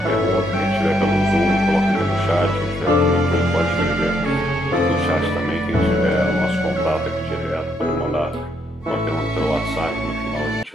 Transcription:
0.02 G1 E3 C#4 A4 C#5 E5
0.06 A4 C#6
0.51 G3 C#4 A4 E5 G5
1.00 G1 C#4 A4 B4
1.46 C#4 A4
1.92 G1 E3 C#4 G4 A4 C#5 E5
2.39 C#4 A4 B4
2.84 F1 F3 D4 A4 D5 F5 D6
3.32 D4 G#4 A4
3.78 F1 D4 A4
4.23 C#3 D4 G#4 A4 C#5
4.71 F1 D3 F3 C4 D#4 A4 B4 D5 D#6
5.20 D#4 A4 B4
5.72 E1 E2 E3 F#3 C#4 A4 C#5 D5 F#5 C#6
6.25 C#4 A4
6.76 E1 E3 C#4 A4 C#5 E5
7.28 C#4 A4
7.79 E1 E3 B3 G#4 E6
8.33 B3 G#4
8.84 A1 E3 A3 C#4 E4 E5 A5 C#6 E6
8.89 A4
9.39 A3 E4
9.88 A1 A3 E4 C#5
10.35 A3 E4 D5 F#5 A5

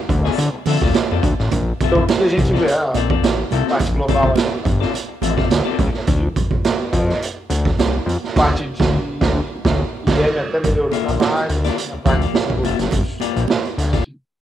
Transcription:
0.09 D2, kick, closed hi-hat
0.25 C4 F4 A4 D5, snare
0.38 D3, muted clean electric guitar stroke, closed hi-hat, muted conga
0.54 muted clean electric guitar stroke
0.66 D3 C4 F4 A4 E5, open hi-hat, muted conga, low conga
0.82 D2 C4 F4 A4 D5, kick, snare
0.94 muted clean electric guitar stroke, snare, closed hi-hat, high conga
1.11 F2 C4 F4 A4 D5
1.23 D2, muted clean electric guitar stroke, kick, closed hi-hat, high conga
1.39 A1, muted clean electric guitar stroke, snare
1.51 A#1, kick, closed hi-hat, muted conga
1.80 C4 F4 A4 E5, kick, closed hi-hat, muted conga
1.95 C2, kick
2.09 muted clean electric guitar stroke, snare, closed hi-hat, high conga
2.26 muted clean electric guitar stroke
2.38 C2, kick, closed hi-hat
2.53 C4 F4 A4 D5, snare
2.67 muted clean electric guitar stroke, closed hi-hat, muted conga
2.83 muted clean electric guitar stroke
2.94 A#1 C4 F4 A4 D5, closed hi-hat, muted conga
3.10 C4 F4 A4 D5, kick
3.23 A1, snare, closed hi-hat, high conga
3.39 muted clean electric guitar stroke
3.51 C2 C4 F4 A4 E5, closed hi-hat, high conga
3.67 muted clean electric guitar stroke, snare
3.79 A#1, kick, closed hi-hat, muted conga
4.08 C4 F4 A4 D5, kick, closed hi-hat, muted conga
4.23 G1, kick
4.36 muted clean electric guitar stroke, snare, closed hi-hat, high conga
4.52 muted clean electric guitar stroke
4.65 G1, kick, closed hi-hat
4.80 C4 F4 A4 D5, snare
4.94 muted clean electric guitar stroke, closed hi-hat, muted conga
5.09 muted clean electric guitar stroke
5.22 A1 C4 F4 A4 E5, closed hi-hat, muted conga, low conga
5.37 C4 F4 A4 D5, kick, snare
5.50 D2, muted clean electric guitar stroke, snare, closed hi-hat, high conga
5.65 C4 F4 A4 D5
5.78 C#2, muted clean electric guitar stroke, kick, closed hi-hat, high conga
5.93 muted clean electric guitar stroke, snare
6.07 D2, kick, closed hi-hat, muted conga
6.36 kick, closed hi-hat, muted conga
6.51 F2, kick
6.64 snare, closed hi-hat, high conga
6.93 F2, kick, closed hi-hat
7.09 snare
7.22 closed hi-hat
7.50 D2, closed hi-hat, muted conga
7.65 kick, snare
7.79 C2, snare, closed hi-hat, high conga
8.06 F2, closed hi-hat, high conga
8.24 snare
8.36 D2, kick, snare, crash
8.80 D2, kick, snare
9.21 D2, kick, snare
9.65 D2, kick, snare
10.07 D2, kick, snare, crash
10.64 G1, kick, closed hi-hat, muted conga
10.92 A#3 F4 G4 E5, closed hi-hat, muted conga
11.08 A#1, closed hi-hat
11.20 muted clean electric guitar stroke, snare, high conga
11.36 muted clean electric guitar stroke, closed hi-hat
11.49 D2, closed hi-hat
11.64 A#3 F4 G4 D5, snare, closed hi-hat
11.77 muted clean electric guitar stroke, closed hi-hat
11.93 D2, muted clean electric guitar stroke
12.06 D2 A#3 F4 G4 D5, kick, closed hi-hat, muted conga, low conga
12.21 A#3 F4 G4 D5, closed hi-hat
12.34 snare, high conga
12.49 A#1, muted clean electric guitar stroke, kick, high conga
12.63 F1 A#3 F4 G4 E5, closed hi-hat, high conga
12.79 F#1, muted clean electric guitar stroke, snare, closed hi-hat
12.91 G1, kick, closed hi-hat, muted conga
13.20 A#3 F4 G4 D5, closed hi-hat, muted conga
13.36 A#1, closed hi-hat
13.48 muted clean electric guitar stroke, snare, high conga
13.64 muted clean electric guitar stroke, closed hi-hat
13.78 D2, closed hi-hat
13.93 A#3 F4 G4 D5, kick, snare, closed hi-hat

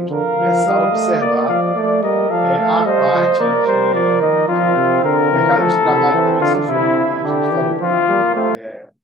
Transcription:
0.09 D3 A#4 F5
0.38 F3
0.65 G3 D#5
0.92 A3
1.20 A#3 D5
1.48 F3 F5
1.75 A3 D5
2.03 G3 A#4 D#5
2.30 F3 A4 F5
2.58 A3 F5
2.85 G3 C5 D#5
3.12 F3
3.39 A#3 A#4 D5
3.67 G3 C5
3.94 F3 A#4 D5
4.21 D#3 D#5
4.48 F3 C4 F4
4.76 C3
5.03 D3 A#4
5.31 E3
5.57 F3 A3 A4
5.86 C3 E4
6.13 E3 C4
6.41 D3 D4 F4
6.68 C3 E4
6.97 E4
7.23 D3 D4 G4
7.52 E3
7.80 F3 C4 F4
8.08 G3 A#3
8.35 A3 C4 F4

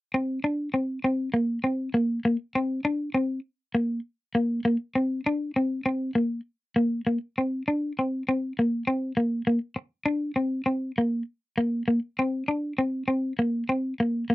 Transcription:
0.14 C4
0.44 D4
0.74 C4
1.04 C4
1.34 A#3
1.64 C4
1.94 A#3
2.25 A#3
2.55 C4
2.85 D4
3.14 C4
3.75 A#3
4.35 A#3
4.65 A#3
4.95 C4
5.26 D4
5.56 C4
5.86 C4
6.15 A#3
6.76 A#3
7.07 A#3
7.38 C4
7.68 D4
7.99 C4
8.29 C4
8.59 A#3
8.87 C4
9.17 A#3
9.47 A#3
9.76 muted clean electric guitar stroke
10.06 D4
10.36 C4
10.66 C4
10.98 A#3
11.58 A#3
11.88 A#3
12.19 C4
12.48 D4
12.78 C4
13.08 C4
13.39 A#3
13.69 C4
14.00 A#3
14.30 A#3

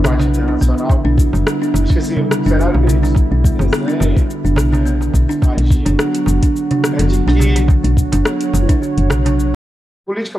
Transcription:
Already playing: D3 F#3 B3 E4 F#4
0.04 B1, cross-stick, darbuka tek, darbuka dum, cabasa
0.20 D4, darbuka tek, darbuka dum, cabasa
0.34 cabasa
0.48 D4, darbuka ka
0.61 B1 B3, kick, darbuka ka, cabasa
0.78 cabasa
0.89 G3, kick, darbuka tek, cabasa
1.05 B1 D4
1.17 F#4, kick, cabasa
1.33 F#1, darbuka tek, cabasa
1.47 cross-stick, cabasa
1.62 D4, cabasa
1.74 F#1, darbuka tek, cabasa
1.90 D4, kick, cabasa
2.02 B3, cabasa
2.17 darbuka dum
2.31 cross-stick, cabasa
2.46 F#1 D4, cabasa
2.59 F#4, cabasa
2.74 B1, darbuka tek
2.87 darbuka ka, darbuka dum, cabasa
3.02 D4, darbuka ka, darbuka tek, cabasa
3.15 kick, darbuka tek, cabasa
3.31 B1 D4
3.44 B3, kick, cabasa
3.59 F#1, darbuka ka, darbuka tek, cabasa
3.73 cross-stick, cabasa
3.88 D4, cabasa
4.00 F#1 F#4, darbuka tek, cabasa
4.17 kick, cabasa
4.30 cabasa
4.45 F#1 D4, cabasa
4.56 B1, cross-stick, darbuka tek, darbuka dum, cabasa
4.72 D4, darbuka tek, darbuka dum, cabasa
4.86 B3, cabasa
5.01 darbuka ka, cabasa
5.14 B1, kick, darbuka ka, cabasa
5.29 D4, darbuka ka, cabasa
5.42 F#3 B3 F#4, kick, darbuka tek, cabasa
5.57 B1, closed hi-hat
5.71 kick, cabasa
5.86 F#1 D4, closed hi-hat, darbuka tek, cabasa
5.99 F#4, cross-stick, cabasa
6.15 closed hi-hat, cabasa
6.26 F#1, darbuka tek, cabasa
6.43 D4, kick, closed hi-hat, cabasa
6.56 cabasa
6.71 D4, closed hi-hat, darbuka dum
6.84 B3, cross-stick, cabasa
6.99 F#1, closed hi-hat, cabasa
7.13 cabasa
7.27 B1 D4, darbuka tek
7.39 F#4, darbuka ka, darbuka dum, cabasa
7.56 closed hi-hat, darbuka ka, darbuka tek, cabasa
7.68 C#5, kick, darbuka tek, cabasa
7.84 B1 D4, closed hi-hat
7.97 kick, cabasa
8.12 F#1 D4, closed hi-hat, darbuka ka, darbuka tek, cabasa
8.25 B3, cross-stick, cabasa
8.41 closed hi-hat, cabasa
8.53 F#1, darbuka tek, cabasa
8.69 D4, kick, closed hi-hat, cabasa
8.82 F#4, cabasa
8.97 F#1, closed hi-hat
9.10 B1, cross-stick, darbuka tek, darbuka dum, cabasa
9.25 D4, closed hi-hat, darbuka tek, darbuka dum, cabasa
9.40 cabasa

